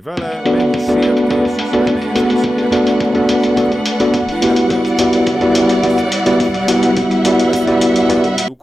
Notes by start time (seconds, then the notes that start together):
0.17 A3 D4 B4 F#5, kick, closed hi-hat
0.32 closed hi-hat
0.45 B3 D4 F#4 A4 D5, closed hi-hat
0.60 closed hi-hat
0.74 kick, closed hi-hat
0.88 B3 D4 F#4 A4 D5, closed hi-hat
1.02 closed hi-hat
1.17 closed hi-hat
1.30 B3 D4 F#4 A4 D5, kick, closed hi-hat
1.45 closed hi-hat
1.59 closed hi-hat
1.73 B3 D4 F#4 A4 D5, closed hi-hat
1.87 kick, closed hi-hat
2.02 closed hi-hat
2.15 B3 D4 F#4 A4 F#5, closed hi-hat
2.30 closed hi-hat
2.44 kick, closed hi-hat
2.58 closed hi-hat
2.72 B3 D4 F#4 A4 D5, closed hi-hat
2.87 closed hi-hat
3.00 kick, closed hi-hat
3.14 B3 D4 F#4 A4 D5, closed hi-hat
3.29 closed hi-hat
3.43 closed hi-hat
3.57 B3 D4 F#4 A4 D5, kick, closed hi-hat
3.72 closed hi-hat
3.86 closed hi-hat
4.00 B3 D4 F#4 A4 D5, closed hi-hat
4.14 kick, closed hi-hat
4.29 closed hi-hat
4.42 B3 E4 F#4 G4 F#5, closed hi-hat
4.56 closed hi-hat
4.70 G3 E4 D5, kick, closed hi-hat
4.85 closed hi-hat
4.99 B3 E4 F#4 G4 D5, closed hi-hat
5.13 closed hi-hat
5.27 kick, closed hi-hat
5.41 B3 E4 F#4 G4 D5, closed hi-hat
5.55 closed hi-hat
5.69 closed hi-hat
5.83 B3 E4 F#4 G4 D5, kick, closed hi-hat
5.98 closed hi-hat
6.12 closed hi-hat
6.26 B3 E4 F#4 G4 D5, closed hi-hat
6.40 kick, closed hi-hat
6.54 closed hi-hat
6.68 B3 E4 F#4 G4 F#5, closed hi-hat
6.83 closed hi-hat
6.97 E5, kick, closed hi-hat
7.11 closed hi-hat
7.24 B3 E4 F#4 G4 D5, closed hi-hat
7.39 closed hi-hat
7.53 kick, closed hi-hat
7.67 B3 E4 F#4 G4 D5, closed hi-hat
7.81 closed hi-hat
7.96 closed hi-hat
8.09 B3 E4 F#4 G4 D5, kick, closed hi-hat
8.24 closed hi-hat
8.38 closed hi-hat